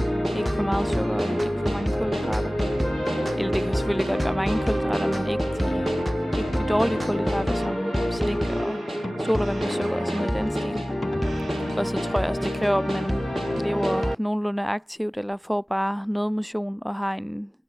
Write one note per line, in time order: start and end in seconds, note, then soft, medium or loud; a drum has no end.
0.00 0.39 A#1 loud
0.00 0.69 A#2 medium
0.00 0.90 D#3 medium
0.00 0.90 G#3 medium
0.00 0.28 A#3 medium
0.00 0.90 A#3 medium
0.00 0.28 D#4 medium
0.00 0.34 D#4 medium
0.00 0.90 F4 medium
0.00 0.29 F4 medium
0.00 0.29 G#4 medium
0.25 snare loud
0.25 closed hi-hat medium
0.25 tambourine medium
0.35 0.62 A#3 medium
0.35 0.62 D#4 medium
0.35 0.90 D#4 medium
0.35 0.62 F4 medium
0.35 0.74 G4 medium
0.35 0.63 G#4 medium
0.45 0.68 D2 medium
0.45 kick medium
0.45 clap loud
0.45 closed hi-hat medium
0.45 tambourine loud
0.72 0.89 D#2 medium
0.72 0.87 A#3 medium
0.72 1.62 D4 medium
0.72 0.88 D#4 medium
0.72 1.62 F4 medium
0.72 0.88 F4 medium
0.72 1.66 G#4 loud
0.72 0.88 A#4 medium
0.72 kick medium
0.72 snare medium
0.72 closed hi-hat medium
0.72 tambourine medium
0.92 1.15 A#1 medium
0.92 1.62 A#2 medium
0.92 0.99 C#3 medium
0.92 1.85 G#3 medium
0.92 1.21 A#3 medium
0.92 1.84 A#3 medium
0.92 1.21 D4 medium
0.92 1.22 F4 medium
0.92 1.84 F4 medium
0.92 1.22 G#4 medium
0.92 kick loud
0.92 clap medium
0.92 closed hi-hat medium
0.92 tambourine medium
0.99 1.87 D3 medium
1.19 1.36 F2 medium
1.19 snare loud
1.19 closed hi-hat medium
1.19 tambourine medium
1.29 1.45 A#3 medium
1.29 1.46 D4 medium
1.29 1.46 F4 medium
1.29 1.46 G#4 loud
1.39 1.79 G1 medium
1.39 clap medium
1.39 closed hi-hat medium
1.39 tambourine medium
1.52 1.78 A#3 medium
1.52 1.79 D4 medium
1.52 1.79 F4 medium
1.52 1.79 G#4 medium
1.66 1.86 A#4 medium
1.66 kick medium
1.66 snare loud
1.66 closed hi-hat medium
1.66 tambourine medium
1.86 2.33 F1 loud
1.86 3.69 D#3 medium
1.86 3.69 G#3 medium
1.86 3.69 C4 medium
1.86 2.15 C4 medium
1.86 2.33 C4 medium
1.86 2.15 D#4 medium
1.86 2.33 D#4 medium
1.86 3.69 F4 medium
1.86 2.15 F4 medium
1.86 2.16 G#4 medium
1.86 2.30 G#4 loud
1.86 kick loud
1.86 closed hi-hat medium
1.86 tambourine medium
2.12 snare loud
2.12 closed hi-hat medium
2.12 tambourine medium
2.23 2.49 C4 medium
2.23 2.49 D#4 medium
2.23 2.49 F4 medium
2.23 2.50 A#4 medium
2.33 2.55 G#1 medium
2.33 3.23 C4 medium
2.33 2.80 D#4 medium
2.33 2.77 G#4 medium
2.33 kick medium
2.33 clap loud
2.33 closed hi-hat medium
2.33 tambourine loud
2.59 2.76 C2 medium
2.59 2.74 C4 medium
2.59 2.75 D#4 medium
2.59 2.75 F4 medium
2.59 2.75 G#4 medium
2.59 kick medium
2.59 snare loud
2.59 closed hi-hat medium
2.59 tambourine medium
2.79 3.02 D2 medium
2.79 3.08 C4 medium
2.79 3.08 D#4 medium
2.79 3.28 D#4 medium
2.79 3.09 F4 medium
2.79 3.28 G#4 medium
2.79 3.09 A#4 medium
2.79 3.27 C5 loud
2.79 kick loud
2.79 clap medium
2.79 closed hi-hat medium
2.79 tambourine medium
3.06 3.24 D#2 medium
3.06 snare loud
3.06 closed hi-hat medium
3.06 tambourine medium
3.16 3.33 C4 medium
3.16 3.33 D#4 medium
3.16 3.33 F4 medium
3.16 3.33 G4 medium
3.26 3.67 A#1 loud
3.26 3.71 C4 medium
3.26 3.71 D#4 medium
3.26 3.74 G#4 medium
3.26 clap loud
3.26 closed hi-hat medium
3.26 tambourine loud
3.40 3.65 C4 medium
3.40 3.66 D#4 medium
3.40 3.66 F4 medium
3.40 3.66 G#4 medium
3.53 kick medium
3.53 snare loud
3.53 closed hi-hat medium
3.53 tambourine medium
3.73 4.13 C2 loud
3.73 4.43 C3 medium
3.73 5.57 A#3 medium
3.73 4.09 A#3 medium
3.73 4.02 C4 medium
3.73 5.57 C4 medium
3.73 5.56 D#4 medium
3.73 4.02 D#4 medium
3.73 4.11 F4 medium
3.73 5.56 G4 medium
3.73 4.03 G4 medium
3.73 4.03 A#4 medium
3.73 kick loud
3.73 closed hi-hat medium
3.73 tambourine medium
3.99 snare loud
3.99 closed hi-hat medium
3.99 tambourine medium
4.10 4.46 A#3 medium
4.10 4.36 C4 medium
4.10 4.37 D#4 medium
4.10 4.46 D#4 medium
4.10 4.37 G4 medium
4.10 4.46 G4 medium
4.10 4.37 C5 medium
4.19 4.67 D2 medium
4.19 kick medium
4.19 clap loud
4.19 closed hi-hat medium
4.19 tambourine medium
4.46 5.36 A#3 medium
4.46 4.62 C4 medium
4.46 5.37 D#4 medium
4.46 4.62 D#4 medium
4.46 5.36 G4 loud
4.46 4.62 G4 medium
4.46 4.62 C5 medium
4.46 kick medium
4.46 snare loud
4.46 closed hi-hat medium
4.46 tambourine medium
4.66 4.89 C2 loud
4.66 4.95 C4 medium
4.66 4.95 D#4 medium
4.66 4.96 G4 medium
4.66 4.96 C5 medium
4.66 kick loud
4.66 clap medium
4.66 closed hi-hat medium
4.66 tambourine medium
4.93 5.10 D#2 medium
4.93 snare loud
4.93 closed hi-hat medium
4.93 tambourine medium
5.02 5.19 C4 medium
5.02 5.20 D#4 medium
5.02 5.20 G4 medium
5.02 5.20 A#4 loud
5.13 5.53 G1 loud
5.13 clap loud
5.13 closed hi-hat medium
5.13 tambourine loud
5.26 5.52 C4 medium
5.26 5.52 D#4 medium
5.26 5.53 G4 medium
5.26 5.53 C5 medium
5.39 5.59 A#4 loud
5.39 kick medium
5.39 snare loud
5.39 closed hi-hat medium
5.39 tambourine medium
5.59 6.00 F1 loud
5.59 7.43 D#3 medium
5.59 7.43 A3 medium
5.59 6.07 C4 medium
5.59 5.89 C4 medium
5.59 7.43 C4 medium
5.59 6.07 D#4 medium
5.59 5.89 D#4 medium
5.59 7.43 F4 medium
5.59 5.89 F4 medium
5.59 6.03 A4 medium
5.59 5.90 A4 medium
5.59 kick loud
5.59 closed hi-hat medium
5.59 tambourine medium
5.86 snare loud
5.86 closed hi-hat medium
5.86 tambourine medium
5.96 6.23 C4 medium
5.96 6.23 D#4 medium
5.96 6.23 F4 medium
5.96 6.24 A4 medium
6.06 6.29 A1 loud
6.06 6.97 C4 medium
6.06 6.55 D#4 medium
6.06 6.51 A4 medium
6.06 kick medium
6.06 clap loud
6.06 closed hi-hat medium
6.06 tambourine loud
6.32 6.50 G1 medium
6.32 6.48 C4 medium
6.32 6.48 D#4 medium
6.32 6.49 F4 medium
6.32 6.49 C5 medium
6.32 kick medium
6.32 snare loud
6.32 closed hi-hat medium
6.32 tambourine medium
6.53 6.93 F1 loud
6.53 6.82 C4 medium
6.53 6.83 D#4 medium
6.53 7.01 D#4 medium
6.53 6.83 F4 medium
6.53 6.83 A4 medium
6.53 7.01 A4 medium
6.53 7.02 C5 loud
6.53 kick loud
6.53 clap medium
6.53 closed hi-hat medium
6.53 tambourine medium
6.79 snare loud
6.79 closed hi-hat medium
6.79 tambourine medium
6.89 7.06 C4 medium
6.89 7.07 D#4 medium
6.89 7.07 F4 medium
6.89 7.07 C5 medium
7.00 7.40 A1 loud
7.00 7.45 C4 medium
7.00 7.45 D#4 medium
7.00 7.48 A4 medium
7.00 clap medium
7.00 closed hi-hat medium
7.00 tambourine loud
7.13 7.39 C4 medium
7.13 7.39 D#4 medium
7.13 7.40 F4 medium
7.13 7.40 A4 medium
7.27 kick medium
7.27 snare loud
7.27 closed hi-hat medium
7.27 tambourine medium
7.47 7.65 A#1 medium
7.47 7.65 A#2 loud
7.47 9.31 D3 medium
7.47 9.31 G#3 medium
7.47 7.65 A#3 loud
7.47 9.31 A#3 medium
7.47 7.65 D4 loud
7.47 8.21 D4 medium
7.47 7.66 F4 loud
7.47 9.31 F4 medium
7.47 8.20 F4 medium
7.47 7.66 G#4 loud
7.47 8.22 A#4 medium
7.47 kick loud
7.47 snare loud
7.47 crash medium
7.94 8.12 A#1 loud
7.94 8.12 A#3 loud
7.94 8.12 D4 loud
7.94 8.13 F4 loud
7.94 kick loud
7.94 snare loud
8.20 8.34 A#1 loud
8.20 8.34 A#3 loud
8.20 8.35 D4 medium
8.20 9.11 D4 medium
8.20 8.35 F4 loud
8.20 9.11 F4 medium
8.20 9.15 G#4 medium
8.20 8.35 G#4 medium
8.20 kick loud
8.20 snare loud
8.40 8.59 A#1 loud
8.40 8.59 A#3 medium
8.40 8.59 D4 medium
8.40 8.59 F4 medium
8.40 kick loud
8.40 snare loud
8.40 crash medium
8.88 snare medium
9.04 mid tom medium
9.19 snare loud
9.35 9.62 A#1 loud
9.35 10.04 A#2 medium
9.35 9.63 A#3 medium
9.35 9.64 D4 medium
9.35 9.64 F4 medium
9.35 9.64 G#4 medium
9.35 11.21 D5 medium
9.35 11.21 F5 medium
9.35 11.21 G#5 medium
9.35 11.21 A#5 medium
9.35 kick loud
9.35 crash medium
9.61 9.78 G2 medium
9.61 10.25 G#3 medium
9.61 10.25 C4 soft
9.61 10.26 D4 medium
9.61 snare loud
9.61 closed hi-hat medium
9.72 10.08 A#3 medium
9.72 10.08 D4 medium
9.72 10.08 F4 medium
9.72 10.08 G#4 medium
9.81 10.21 F2 medium
9.81 closed hi-hat medium
10.08 snare medium
10.08 closed hi-hat medium
10.18 10.35 A#3 medium
10.18 10.35 D4 medium
10.18 10.35 F4 medium
10.18 10.35 A#4 medium
10.28 10.68 D2 medium
10.28 kick loud
10.28 closed hi-hat medium
10.41 10.75 A#3 medium
10.41 10.75 D4 medium
10.41 10.75 F4 medium
10.41 10.75 G#4 medium
10.55 snare medium
10.55 closed hi-hat medium
10.75 10.98 C2 medium
10.75 snare soft
10.88 11.14 A#3 medium
10.88 11.14 D4 medium
10.88 11.15 F4 medium
10.88 11.15 G4 medium
11.02 11.19 D2 medium
11.02 11.22 G4 medium
11.02 mid tom medium
11.13 floor tom medium
11.21 11.45 D#2 medium
11.21 11.91 D#3 medium
11.21 13.06 G3 medium
11.21 12.13 G3 medium
11.21 11.50 A#3 medium
11.21 13.06 A#3 medium
11.21 12.13 A#3 medium
11.21 11.51 D4 medium
11.21 11.51 D#4 medium
11.21 11.70 D#4 medium
11.21 13.06 G4 medium
11.21 11.51 G4 medium
11.21 13.07 A#4 medium
11.21 13.07 D5 medium
11.21 13.06 D5 medium
11.21 14.15 G5 medium
11.21 13.07 A#5 medium
11.21 kick loud
11.21 crash medium
11.48 11.66 D2 medium
11.48 snare loud
11.48 closed hi-hat medium
11.59 11.85 A#3 medium
11.59 11.85 D4 medium
11.59 11.85 D#4 medium
11.59 11.86 A#4 medium
11.68 12.08 A#1 medium
11.68 11.96 F4 medium
11.68 closed hi-hat medium
11.95 12.18 A#3 medium
11.95 12.19 D4 medium
11.95 12.19 D#4 medium
11.95 12.19 F4 medium
11.95 12.15 F4 medium
11.95 snare medium
11.95 closed hi-hat medium
12.16 12.56 C2 medium
12.16 13.06 G3 medium
12.16 12.64 A#3 medium
12.16 12.64 D#4 medium
12.16 kick loud
12.16 closed hi-hat medium
12.28 12.62 A#3 medium
12.28 12.62 D#4 medium
12.28 12.63 G4 medium
12.28 12.62 D5 medium
12.42 snare medium
12.42 closed hi-hat medium
12.62 13.02 D2 medium
12.62 13.07 A#3 medium
12.62 13.07 D4 medium
12.62 13.10 G4 medium
12.62 closed hi-hat medium
12.75 13.01 A#3 medium
12.75 13.02 D4 medium
12.75 13.02 D#4 medium
12.75 13.02 A#4 medium
12.89 snare loud
12.89 closed hi-hat medium
13.09 13.32 C2 medium
13.09 13.79 C3 medium
13.09 14.15 E3 medium
13.09 13.38 A#3 medium
13.09 14.15 A#3 medium
13.09 14.00 A#3 medium
13.09 14.15 C4 medium
13.09 13.38 C4 medium
13.09 13.39 E4 medium
13.09 13.83 E4 medium
13.09 14.15 G4 medium
13.09 13.39 G4 medium
13.09 13.54 G4 medium
13.09 14.15 C5 medium
13.09 14.15 E5 medium
13.09 14.15 A#5 medium
13.09 kick loud
13.09 closed hi-hat medium
13.36 13.53 A#1 medium
13.36 snare loud
13.36 closed hi-hat medium
13.46 13.72 A#3 medium
13.46 13.72 C4 medium
13.46 13.73 E4 medium
13.46 13.73 G4 medium
13.56 13.96 D2 medium
13.56 13.84 G#4 medium
13.56 closed hi-hat medium
13.82 14.05 A#3 medium
13.82 14.06 C4 medium
13.82 14.06 E4 medium
13.82 14.15 E4 medium
13.82 14.15 G4 medium
13.82 14.06 A#4 medium
13.82 14.15 A#4 loud
13.82 snare medium
13.82 closed hi-hat medium
14.03 14.15 C2 medium
14.03 kick loud
14.03 closed hi-hat medium